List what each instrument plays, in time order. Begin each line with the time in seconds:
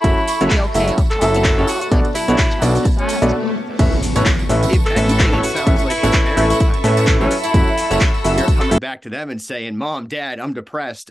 Already playing: alto saxophone E4, ambient pad F#4 A4 E5 B5 C#6
0.04 analog synth bass F#1, upright piano F#3 C#4 E4 F#4 A4 E5, kick, closed hi-hat, tambourine, shaker
0.17 tambourine
0.28 open hi-hat, tambourine, shaker
0.41 analog synth bass F#1, upright piano F#3 C#4 E4 F#4 A4 C#5, closed hi-hat, tambourine, shaker
0.51 kick, clap, closed hi-hat, tambourine, shaker
0.64 ambient pad A5, tambourine
0.74 analog synth bass F#1, upright piano F#3 C#4 E4 F#4 A4 E5, open hi-hat, tambourine, shaker
0.88 closed hi-hat, tambourine, shaker
0.98 kick, closed hi-hat, tambourine, shaker
1.10 alto saxophone A4, clap, closed hi-hat, tambourine
1.21 analog synth bass F#1, upright piano F#3 C#4 E4 F#4 A4 E5, open hi-hat, tambourine, shaker
1.35 closed hi-hat, tambourine, shaker
1.44 kick, clap, closed hi-hat, tambourine, shaker
1.58 analog synth bass F#1, upright piano C#4 E4 F#4 A4 C#5, tambourine
1.68 alto saxophone F#4, open hi-hat, tambourine, shaker
1.81 alto saxophone F#4, closed hi-hat, tambourine, shaker
1.91 analog synth bass B1, upright piano B2 B3 D4 F#4 A4 D5, kick, closed hi-hat, tambourine, shaker
2.04 closed hi-hat, tambourine
2.15 alto saxophone E4, open hi-hat, tambourine, shaker
2.28 analog synth bass B1, upright piano B2 B3 D4 F#4 A4 C#5, closed hi-hat, tambourine, shaker
2.38 kick, clap, closed hi-hat, tambourine, shaker
2.51 tambourine
2.62 analog synth bass B1, upright piano B2 B3 D4 F#4 A4 D5, open hi-hat, tambourine, shaker
2.75 open hi-hat, tambourine, shaker
2.85 kick, closed hi-hat, tambourine, swell, shaker
2.99 alto saxophone C#4, closed hi-hat, tambourine
3.09 open hi-hat, tambourine, shaker
3.22 analog synth bass B1, upright piano B2 B3 D4 F#4 A4 D5, closed hi-hat, shaker
3.79 analog synth bass A1, upright piano A2 C#4 E4 A4 B4 E5, ambient pad A4, string section B4 A5 C#6, kick, closed hi-hat, crash, tambourine, impact, shaker
3.92 tambourine
4.03 ambient pad E5, open hi-hat, shaker
4.16 analog synth bass A1, upright piano A2 C#4 E4 A4 B4 C#5, ambient pad B5, closed hi-hat, tambourine, shaker
4.26 kick, clap, closed hi-hat, tambourine, shaker
4.39 tambourine
4.49 analog synth bass A1, upright piano A2 C#4 E4 A4 B4 E5, open hi-hat, shaker
4.63 ambient pad C#6, closed hi-hat, tambourine, shaker
4.73 kick, closed hi-hat, tambourine, shaker
4.86 alto saxophone A4, clap, closed hi-hat, tambourine
4.96 analog synth bass A1, upright piano A2 C#4 E4 A4 B4 E5, open hi-hat, shaker
5.09 closed hi-hat, tambourine, shaker
5.19 kick, clap, closed hi-hat, shaker
5.32 analog synth bass A1, upright piano A2 C#4 E4 A4 B4 C#5, tambourine
5.43 alto saxophone F#4, open hi-hat, shaker
5.56 alto saxophone F#4, closed hi-hat, tambourine, shaker
5.67 analog synth bass A1, upright piano A2 C#4 E4 A4 B4 E5, kick, closed hi-hat, tambourine, shaker
5.80 tambourine
5.90 alto saxophone E4, open hi-hat, shaker
6.03 analog synth bass A1, upright piano A2 C#4 E4 A4 B4 C#5, closed hi-hat, tambourine, shaker
6.13 kick, clap, closed hi-hat, tambourine, shaker
6.26 tambourine
6.37 analog synth bass A1, upright piano A2 C#4 E4 A4 B4 E5, open hi-hat, shaker
6.50 alto saxophone E4, closed hi-hat, tambourine, shaker
6.60 alto saxophone E4, kick, closed hi-hat, tambourine, shaker
6.74 closed hi-hat, tambourine
6.84 analog synth bass A2, upright piano A2 C#4 E4 A4 B4 E5, open hi-hat, shaker
6.97 closed hi-hat, tambourine, shaker
7.07 kick, clap, closed hi-hat, tambourine, shaker
7.20 analog synth bass A1, upright piano F#3 C#4 E4 A4 B4 C#5, alto saxophone C#4, tambourine
7.31 ambient pad F#4, string section A4 F#5 E6, open hi-hat, shaker
7.43 alto saxophone E4, closed hi-hat, tambourine, shaker
7.54 analog synth bass F#1, upright piano F#3 C#4 E4 F#4 A4 E5, kick, closed hi-hat, tambourine, shaker
7.67 tambourine
7.78 open hi-hat, shaker
7.91 analog synth bass F#1, upright piano F#3 C#4 E4 F#4 A4 C#5, closed hi-hat, tambourine, shaker
8.01 kick, clap, closed hi-hat, tambourine, shaker
8.14 tambourine
8.24 analog synth bass F#1, upright piano F#3 C#4 E4 F#4 A4 E5, open hi-hat, shaker
8.38 closed hi-hat, tambourine, shaker
8.48 kick, closed hi-hat, tambourine, shaker
8.61 alto saxophone A4, clap, closed hi-hat, tambourine
8.71 analog synth bass F#1, upright piano F#3 C#4 E4 F#4 A4 E5, open hi-hat, shaker